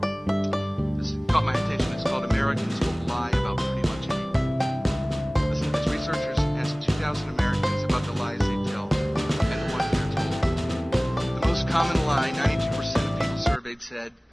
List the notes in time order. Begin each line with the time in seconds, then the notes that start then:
Already playing: G1 G2 D3 D4
0.02 G3 D5
0.27 G2 G4 E5
0.52 G2 G3 D5
0.78 D2 G4
1.04 D4
1.29 A1 A2 C5, kick, snare
1.54 G3 D5, snare
1.80 E3 C4, kick, snare
2.05 G3 D5, snare
2.30 A2 G4 E5, kick, snare
2.56 E2 G3, snare
2.69 snare
2.82 E2 G4, kick, snare
3.07 C4, snare
3.33 C2 C3 B4, kick, snare
3.58 G3 C5, snare
3.84 E3 C4, kick, snare
4.09 G3 D5, snare
4.34 C3 E4 E5, kick, snare
4.59 G2 G3 G5, snare
4.85 C#2 E4, kick, snare
5.10 C4, snare
5.35 D2 D3 C5, kick, snare
5.61 D4, snare
5.74 D5, snare
5.87 A3 F4, kick, snare
6.12 D4 C5, snare
6.37 D3 F4 A4, kick, snare
6.63 D4, snare
6.88 G#1 F4, kick, snare
7.14 F4, snare
7.39 G1 G2 B4, kick, snare
7.52 snare
7.63 G3 C5, snare
7.90 D3 D4, kick, snare
8.02 snare
8.15 G3, snare
8.40 G2 G4 B4, kick, snare
8.66 G2 G3, snare
8.91 D2 G4 C5, kick, snare
9.16 D4 D5, snare
9.29 snare
9.40 A1 A2 E3 G3 C4 E4 A4 E5, kick, snare, crash
9.67 G3 C4 E4 A4, snare
9.80 G5, snare
9.92 G1 G3 C4 E4 A4, kick, snare
10.17 E3 G3 C4 E4 A4 G5, snare
10.31 snare
10.42 E2 A2 E3 G3 C4 E4 G4 A4 E5, kick, snare
10.56 snare
10.68 G3 C4 E4 A4, snare
10.92 B1 E2 G3 C4 E4 A4 C5, kick, snare
11.17 G3 C4 E4 A4 D5, snare
11.42 C2 C3 E3 G3 C4 E4 C5 E5, kick, snare
11.46 G3 C4 E4
11.69 G3 C4 E4 C5, snare
11.80 G5, snare
11.93 C2 G3 C4 E4 C5, kick, snare
12.08 snare
12.17 E3 G3 C4 E4 C5 G5, snare
12.33 snare
12.44 A1 C3 E3 G3 C4 E4 C5 E5, kick, snare
12.59 snare
12.71 G3 C4 E4 C5, snare
12.95 A1 G2 G3 C4 E4 C5 D5, kick, snare
13.20 G3 C4 E4 C5 E5, snare
13.46 D2 D3 A3 D4 F4 A4 F5, kick, snare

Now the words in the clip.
It's caught my attention. It's called Americans Will Lie About Pretty Much Anything. Listen to this. Researchers asked 2,000 Americans about the lies they tell and the ones they're told. The most common lie 92% of people surveyed said